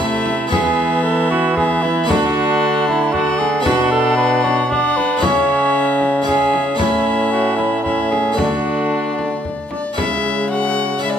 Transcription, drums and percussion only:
0.00 frame drum
0.26 frame drum
0.52 frame drum
1.32 frame drum
1.57 frame drum
1.85 frame drum
2.10 frame drum
2.88 frame drum
3.14 frame drum
3.41 frame drum
3.66 frame drum
4.45 frame drum
4.72 frame drum
4.97 frame drum
5.22 frame drum
6.01 frame drum
6.28 frame drum
6.53 frame drum
6.79 frame drum
7.59 frame drum
7.86 frame drum
8.12 frame drum
8.38 frame drum
9.19 frame drum
9.45 frame drum
9.71 frame drum
9.98 frame drum

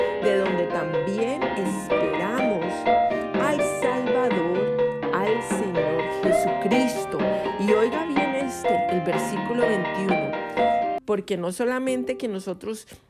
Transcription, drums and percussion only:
0.22 high conga, low agogo
0.46 cowbell, high conga, low timbale, low agogo, claves
0.70 high conga
0.93 cowbell, high conga, low agogo
1.18 cowbell, high conga
1.42 cowbell, high conga, low timbale, low agogo, claves
1.66 high conga, low agogo
1.90 cowbell, high conga, low agogo
2.13 high conga, low agogo, claves
2.38 cowbell, high conga, low timbale
2.62 cowbell, high conga, low agogo
2.86 cowbell, high conga, low conga, low agogo, claves
3.10 high conga, low conga
3.34 cowbell, high conga, low timbale, low agogo
3.58 high conga
3.82 cowbell, high conga, low agogo, claves
4.06 high conga, low agogo
4.30 cowbell, high conga, low timbale, low agogo, claves
4.55 high conga
4.78 cowbell, high conga, low agogo
5.03 cowbell, high conga, high timbale
5.27 cowbell, high conga, low agogo, claves
5.51 high conga, low timbale, low agogo
5.75 cowbell, high conga, low agogo
5.99 high conga, low agogo, claves
6.23 cowbell, high conga, low timbale
6.47 cowbell, high conga, low agogo
6.71 cowbell, high conga, low conga, low agogo, claves
6.96 high conga
7.19 cowbell, high conga, low timbale, low agogo
7.44 high conga
7.68 cowbell, high conga, low agogo, claves
7.92 high conga, low agogo
8.16 cowbell, high conga, low timbale, low agogo, claves
8.40 high conga
8.64 cowbell, high conga, low agogo
8.88 cowbell, high conga
9.12 cowbell, high conga, low timbale, low agogo, claves
9.36 high conga, low agogo
9.60 cowbell, high conga, low agogo
9.85 high conga, low agogo, claves
10.09 cowbell, high conga, low timbale
10.33 cowbell, high conga, low agogo
10.57 cowbell, high conga, low conga, low agogo, claves
10.81 high conga

